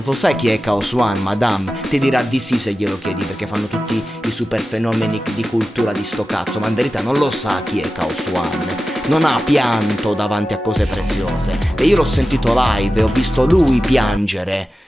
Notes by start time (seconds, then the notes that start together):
Already playing: E4 B4 F#5 G5
0.13 snare, closed hi-hat
0.30 E3 B3 E4, closed hi-hat
0.47 snare, closed hi-hat
0.64 closed hi-hat
0.82 snare, closed hi-hat
0.99 E3 B3 E4, closed hi-hat
1.16 snare, closed hi-hat
1.33 closed hi-hat
1.50 snare, closed hi-hat
1.67 E3 B3 E4, closed hi-hat
1.85 snare, closed hi-hat
2.02 E3 B3 E4, closed hi-hat
2.19 snare, closed hi-hat
2.36 closed hi-hat
2.53 E5, snare, closed hi-hat
2.70 closed hi-hat
2.87 snare, closed hi-hat
3.05 E3 B3 E4, closed hi-hat
3.22 snare, closed hi-hat
3.39 closed hi-hat
3.56 snare, closed hi-hat
3.73 E3 B3 E4, closed hi-hat
3.90 snare, closed hi-hat
4.07 closed hi-hat
4.24 snare, closed hi-hat
4.42 closed hi-hat
4.59 snare, closed hi-hat
4.76 closed hi-hat
4.93 snare, closed hi-hat
5.02 E3 B3 E4
5.10 closed hi-hat
5.27 F#4 C#5 F#5 A5, snare, closed hi-hat
5.44 snare, closed hi-hat
5.62 snare, closed hi-hat
5.79 F#3 C4 F#4, snare, closed hi-hat
5.96 snare, closed hi-hat
6.13 snare, closed hi-hat
6.30 snare, closed hi-hat
6.47 F#3 C4 F#4, snare, closed hi-hat
6.64 snare, closed hi-hat
6.82 snare, closed hi-hat
6.99 snare, closed hi-hat
7.16 F#3 C4 F#4, snare, closed hi-hat
7.33 snare, closed hi-hat
7.50 F#3 C4 F#4, snare, closed hi-hat
7.67 snare, closed hi-hat
7.85 snare, closed hi-hat
8.02 snare, closed hi-hat
8.10 snare
8.19 snare, closed hi-hat
8.27 snare
8.36 snare, closed hi-hat
8.45 snare
8.53 F#3 C4 F#4, snare, closed hi-hat
8.62 snare
8.70 snare, closed hi-hat
8.79 snare
8.87 snare, closed hi-hat
8.96 snare
9.05 snare, closed hi-hat
9.13 snare
9.22 F#3 C4 F#4, snare, closed hi-hat
9.30 snare
9.39 snare, closed hi-hat
9.48 snare
9.56 snare, closed hi-hat
9.65 snare
9.73 snare, closed hi-hat
9.82 snare
9.90 snare, closed hi-hat
9.99 snare
10.76 E1 E4 G4 B4, kick, closed hi-hat, crash, impact
10.85 shaker
10.93 E1, closed hi-hat, shaker
11.10 snare, closed hi-hat
11.19 snare, shaker
11.27 E3 B3 E4, closed hi-hat, shaker
11.45 closed hi-hat
11.53 snare
11.62 kick, closed hi-hat, shaker
11.79 E1, snare, closed hi-hat
11.87 shaker
11.96 E3 B3 E4, open hi-hat, shaker
12.13 kick, closed hi-hat
12.22 snare, shaker
12.30 E1, snare, closed hi-hat, shaker
12.47 snare, closed hi-hat
12.56 snare, shaker
12.65 E3 B3 E4, kick, closed hi-hat, shaker
12.82 closed hi-hat
12.99 E3 B3 E4, kick, closed hi-hat, shaker
13.08 snare
13.16 E1, snare, closed hi-hat
13.25 shaker
13.33 open hi-hat, shaker
13.50 E1, kick, closed hi-hat
13.59 shaker
13.67 E1, closed hi-hat, shaker
13.85 snare, closed hi-hat
13.93 snare, shaker
14.02 E3 B3 E4, closed hi-hat, shaker